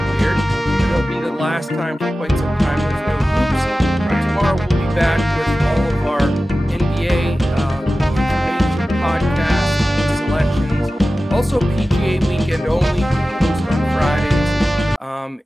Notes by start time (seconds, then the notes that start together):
Already playing: G1 F3 A#3 D4 F4 G4 A#4
0.06 snare, closed hi-hat, shekere
0.19 F3 A#3 D4 G4, kick, snare, closed hi-hat, high conga, shekere
0.36 D#3, snare, closed hi-hat, claves, shekere
0.48 A#3 D4 F4 G4, snare, closed hi-hat, shekere
0.65 G1 D3, snare, closed hi-hat, shekere
0.79 G1 F3 A#3 D4 G4, kick, open hi-hat, low conga, claves, shekere
0.95 C3, kick, closed hi-hat, high conga, shekere
1.08 A#3 D4 F4 G4
1.38 D3 F3 A#3 G4, muted clean electric guitar stroke
1.57 A#3 D4
1.68 D#3 A#3 D4 F4 A#4
2.00 F3 A#3 D4 G4
2.19 G#3
2.29 F1 D#3 F3 G#3 C4 D#4 G4, kick, ride bell, low conga, claves
2.60 D#3 G#3 C4 G4, kick, snare, ride bell, high conga, low conga
2.77 D#3, snare, ride bell, claves
2.89 G#3 C4 D#4 G4, ride bell
3.07 F1, high conga
3.20 F1 D#4 G4, muted clean electric guitar stroke, kick, open hi-hat, low conga, claves
3.36 C3, kick, ride bell, high conga
3.49 F1 G#3 C4 D#4 G4, snare, ride bell
3.69 claves
3.80 F2 D3 G#3 C4 G4, muted clean electric guitar stroke, kick, snare, ride bell, high conga
3.97 G#3 C4 G4, ride bell, high conga
4.09 D#2 G#3 A#3 C4 D#4 G4, ride bell, high conga, claves
4.27 snare
4.40 F1 D#3 F3 G#3 C4, ride bell, low conga
4.58 G#3, ride bell
4.70 G1 F3 A#3 D4 F4 G4, kick, ride bell, low conga, claves
4.89 snare
5.00 F3 A#3 D4 G4, kick, snare, ride bell, high conga, low conga
5.18 D#3, snare, claves
5.30 A#3 D4 F4 G4, ride bell
5.46 G1 D3, snare
5.60 G1 F3 A#3 D4 G4, kick, open hi-hat, low conga, claves
5.76 C3, kick, ride bell, high conga
5.90 G1 A#3 D4 F4 G4, ride bell
6.07 claves
6.19 G2 D3 F3 A#3 D4, kick, snare, ride bell, high conga
6.36 ride bell
6.49 F1 D#3 A#3 D4 F4 G4, ride bell, high conga, claves
6.67 snare
6.79 G1 F3 A#3 D4 G4, muted clean electric guitar stroke, ride bell, low conga
6.97 ride bell
7.09 F1 D#3 F3 G#3 C4 D#4 G4, kick, snare, ride bell, claves
7.40 D#3 G#3 C4 G4, kick, snare, ride bell, high conga
7.57 D#3, snare, ride bell, claves
7.69 G#3 C4 D#4 G4, snare, ride bell
7.86 F1 D3 G#3 C4 G4, snare, high conga
8.00 F1 D#3 G#3 C4 D#4 G4, kick, open hi-hat, low conga, claves
8.16 C3 C4, kick, ride bell, high conga
8.29 F1 G#3 C4 D#4 F4, ride bell
8.47 claves
8.59 F2 D3 D#3 G#3 C4, muted clean electric guitar stroke, kick, snare, ride bell, high conga
8.77 A#3, ride bell, high conga
8.87 D#2 D#3 G#3 C4 D#4 G4, ride bell, high conga, claves
8.93 C4
9.07 snare
9.19 F1 D#3 F3 C4 D4 G4, muted clean electric guitar stroke, snare, ride bell, low conga
9.36 ride bell, high conga
9.48 G1 F3 A#3 D4 F4 G4, kick, snare, ride bell, low conga, claves
9.79 F3 A#3 D4 G4, kick, snare, ride bell, high conga
9.97 D#3, snare, claves
10.08 A#3 D4 F4 G4, snare, ride bell
10.27 G1 D3, snare, high conga
10.39 G1 F3 A#3 D4 G4, kick, open hi-hat, low conga, claves
10.56 C3, kick, ride bell, high conga
10.69 G1 A#3 D4 F4 A#4, ride bell
10.89 claves
11.00 G2 D3 F3 A#3 D4 G4, kick, snare, ride bell, high conga
11.17 A#3 D4 G4, snare, ride bell, high conga
11.31 F1 D#3 A#3 D4 F4 G4, ride bell, high conga, claves
11.48 snare
11.60 G1 F3 A#3 D4 G4, ride bell, low conga
11.78 snare, ride bell, high conga
11.90 F1 D#3 F3 G#3 C4 D#4 G4, kick, ride bell, low conga, claves, shekere
12.10 shekere
12.21 D#3 G#3 C4 G4, kick, snare, ride bell, high conga, low conga, shekere
12.37 D#3, snare, ride bell, claves, shekere
12.51 G#3 C4 D#4 G4, ride bell, shekere
12.67 F1, snare, high conga, shekere
12.81 F1 D#3 G#3 D#4 G4, kick, open hi-hat, low conga, claves, shekere
12.98 C3, kick, snare, ride bell, high conga, shekere
13.02 C4
13.10 F1 G#3 C4 D#4 G4, ride bell, shekere
13.29 claves, shekere
13.40 F2 D3 D#3 G#3 C4 G4, kick, snare, ride bell, high conga, shekere
13.58 A#3, snare, ride bell, high conga, shekere
13.64 A#3
13.69 D#2 D#3 G#3 C4 D#4 G4, ride bell, high conga, claves, shekere
13.76 C4
13.89 snare, shekere
13.99 F1 D#3 F3 G#3 C4 G4, ride bell, low conga, shekere
14.05 D4
14.18 snare, ride bell, shekere
14.30 G1 F3 A#3 D4 F4 G4, kick, ride bell, low conga, claves, shekere
14.48 shekere
14.60 F3 A#3 D4 F4, kick, snare, ride bell, high conga, low conga, shekere
14.78 D#3, snare, claves, shekere
14.88 A#3 D4 F4 G4, snare, ride bell, shekere